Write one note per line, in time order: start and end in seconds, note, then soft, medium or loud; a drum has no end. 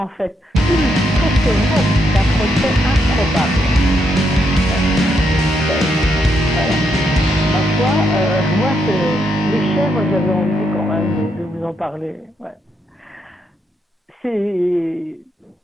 0.55 0.74 G#1 medium
0.55 0.76 G#2 medium
0.55 0.76 D#3 medium
0.55 0.77 G#3 medium
0.55 0.77 B3 medium
0.55 0.77 D#4 loud
0.55 kick loud
0.55 open hi-hat medium
0.74 0.93 G#1 medium
0.74 0.95 G#2 medium
0.74 0.94 D#3 medium
0.74 0.95 G#3 medium
0.74 0.96 B3 medium
0.74 0.95 D#4 medium
0.95 1.13 G#1 medium
0.95 1.14 G#2 medium
0.95 1.14 D#3 medium
0.95 1.15 G#3 medium
0.95 1.15 B3 medium
0.95 1.15 D#4 medium
0.95 snare medium
0.95 open hi-hat medium
1.14 1.34 G#1 medium
1.14 1.34 G#2 medium
1.14 1.35 D#3 medium
1.14 1.35 G#3 medium
1.14 1.35 B3 medium
1.14 1.35 D#4 medium
1.14 kick medium
1.35 1.55 G#2 medium
1.35 1.54 G#2 medium
1.35 1.56 D#3 loud
1.35 1.56 G#3 medium
1.35 1.56 B3 loud
1.35 1.56 D#4 loud
1.35 kick loud
1.35 open hi-hat medium
1.54 1.72 G#1 medium
1.54 1.74 G#2 medium
1.54 1.74 D#3 medium
1.54 1.75 G#3 medium
1.54 1.75 B3 medium
1.54 1.75 D#4 medium
1.75 2.11 G#1 medium
1.75 1.94 G#2 medium
1.75 1.94 D#3 medium
1.75 1.94 G#3 medium
1.75 1.95 B3 medium
1.75 1.95 D#4 medium
1.75 snare loud
1.75 open hi-hat medium
1.95 2.13 G#2 medium
1.95 2.14 D#3 medium
1.95 2.14 G#3 medium
1.95 2.14 B3 medium
1.95 2.15 D#4 loud
1.95 kick medium
2.14 2.33 G#1 loud
2.14 2.36 E2 medium
2.14 2.34 G#2 medium
2.14 2.35 B2 medium
2.14 2.35 E3 medium
2.14 2.35 G#3 loud
2.14 2.35 B3 loud
2.14 2.35 E4 loud
2.14 kick loud
2.14 open hi-hat medium
2.34 2.52 G#1 medium
2.34 2.54 E2 medium
2.34 2.54 G#2 medium
2.34 2.55 B2 medium
2.34 2.55 E3 medium
2.34 2.55 G#3 medium
2.34 2.55 B3 medium
2.34 2.56 E4 loud
2.55 2.73 G#1 medium
2.55 2.74 E2 medium
2.55 2.74 G#2 medium
2.55 2.75 B2 medium
2.55 2.75 E3 medium
2.55 2.75 G#3 medium
2.55 2.76 B3 medium
2.55 2.76 E4 medium
2.55 snare loud
2.55 open hi-hat soft
2.75 2.93 G#1 medium
2.75 2.96 E2 medium
2.75 2.94 G#2 medium
2.75 2.96 B2 medium
2.75 2.95 E3 medium
2.75 2.95 G#3 medium
2.75 2.96 B3 medium
2.75 2.96 E4 medium
2.75 kick medium
2.95 3.30 D#2 medium
2.95 3.17 E2 loud
2.95 3.15 G#2 loud
2.95 3.17 B2 loud
2.95 3.15 E3 loud
2.95 3.15 G#3 loud
2.95 3.16 B3 loud
2.95 3.16 E4 loud
2.95 kick loud
2.95 open hi-hat medium
3.16 3.35 E2 medium
3.16 3.34 G#2 medium
3.16 3.36 B2 medium
3.16 3.35 E3 medium
3.16 3.35 G#3 medium
3.16 3.35 B3 medium
3.16 3.36 E4 medium
3.35 3.53 D#2 medium
3.35 3.54 E2 medium
3.35 3.54 G#2 medium
3.35 3.55 B2 loud
3.35 3.55 E3 medium
3.35 3.55 G#3 medium
3.35 3.56 B3 medium
3.35 3.56 E4 medium
3.35 snare loud
3.35 open hi-hat medium
3.55 3.76 G#1 medium
3.55 3.74 E2 medium
3.55 3.74 G#2 medium
3.55 3.75 B2 loud
3.55 3.74 E3 medium
3.55 3.75 G#3 medium
3.55 3.75 B3 loud
3.55 3.75 E4 medium
3.55 kick medium
3.75 3.93 F#1 medium
3.75 3.94 F#2 medium
3.75 3.96 C#3 medium
3.75 3.94 F#3 medium
3.75 3.95 A#3 loud
3.75 3.95 C#4 loud
3.75 3.95 F#4 loud
3.75 kick loud
3.75 open hi-hat medium
3.95 4.14 F#1 medium
3.95 4.15 F#2 medium
3.95 4.16 C#3 medium
3.95 4.13 F#3 medium
3.95 4.15 A#3 medium
3.95 4.15 C#4 medium
3.95 4.15 F#4 medium
4.15 4.34 F#1 medium
4.15 4.36 F#2 medium
4.15 4.37 C#3 medium
4.15 4.33 F#3 medium
4.15 4.34 A#3 medium
4.15 4.34 C#4 medium
4.15 4.34 F#4 medium
4.15 snare medium
4.15 open hi-hat medium
4.34 4.54 F#1 medium
4.34 4.56 F#2 medium
4.34 4.56 C#3 medium
4.34 4.53 F#3 medium
4.34 4.54 A#3 medium
4.34 4.54 C#4 medium
4.34 4.54 F#4 medium
4.34 kick medium
4.54 4.78 F#2 medium
4.54 4.74 F#2 medium
4.54 4.79 C#3 loud
4.54 4.74 F#3 loud
4.54 4.75 A#3 loud
4.54 4.75 C#4 loud
4.54 4.75 F#4 loud
4.54 kick loud
4.54 open hi-hat medium
4.59 4.79 F#3 loud
4.76 4.95 F#1 medium
4.76 4.95 F#3 medium
4.76 4.95 A#3 medium
4.76 4.96 C#4 medium
4.76 4.96 F#4 loud
4.80 4.98 F#2 medium
4.80 4.99 C#3 medium
4.80 4.99 F#3 medium
4.96 5.15 D2 medium
4.96 5.17 F#2 medium
4.96 5.17 C#3 loud
4.96 5.16 F#3 medium
4.96 5.16 A#3 medium
4.96 5.16 C#4 medium
4.96 5.16 F#4 medium
4.96 snare loud
4.96 open hi-hat medium
5.00 5.18 F#3 loud
5.17 5.36 D#2 medium
5.17 5.37 D#3 loud
5.17 5.38 A#3 loud
5.17 5.38 D#4 loud
5.17 5.39 G4 loud
5.17 kick loud
5.39 5.57 D#2 medium
5.39 5.59 D#3 medium
5.39 5.59 A#3 medium
5.39 5.60 D#4 loud
5.39 5.60 G4 medium
5.39 open hi-hat medium
5.60 5.78 D#2 medium
5.60 5.80 D#3 medium
5.60 5.81 A#3 medium
5.60 5.81 D#4 loud
5.60 5.82 G4 medium
5.81 6.00 D#2 medium
5.81 6.01 D#3 medium
5.81 6.01 A#3 medium
5.81 6.02 D#4 medium
5.81 6.02 G4 medium
5.81 snare loud
5.81 open hi-hat medium
6.02 6.22 D#2 medium
6.02 6.24 D#3 medium
6.02 6.25 A#3 medium
6.02 6.25 D#4 medium
6.02 6.25 G4 medium
6.02 kick medium
6.25 6.64 A#2 loud
6.25 6.45 D#3 medium
6.25 6.46 A#3 loud
6.25 6.47 D#4 loud
6.25 6.47 G4 loud
6.25 kick loud
6.25 open hi-hat medium
6.46 6.67 D#3 medium
6.46 6.68 A#3 medium
6.46 6.69 D#4 medium
6.46 6.69 G4 medium
6.68 6.90 A#1 medium
6.68 6.91 D#3 medium
6.68 6.92 A#3 medium
6.68 6.92 D#4 medium
6.68 6.93 G4 medium
6.68 snare medium
6.92 7.13 C#2 medium
6.92 7.14 D#3 medium
6.92 7.15 A#3 medium
6.92 7.15 D#4 loud
6.92 7.15 G4 medium
6.92 snare medium
7.15 11.18 G#1 medium
7.15 11.20 G#2 medium
7.15 11.22 D#3 medium
7.15 11.23 G#3 medium
7.15 11.23 B3 medium
7.15 11.24 D#4 loud
7.15 kick loud
7.15 crash medium
7.87 cross-stick medium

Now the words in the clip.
en fait, presque vraie, d'un procès improbable. Une chèvre. Voilà. Ma foi, euh, moi, les chèvres, j'avais envie quand même de, vous en parler. C'est,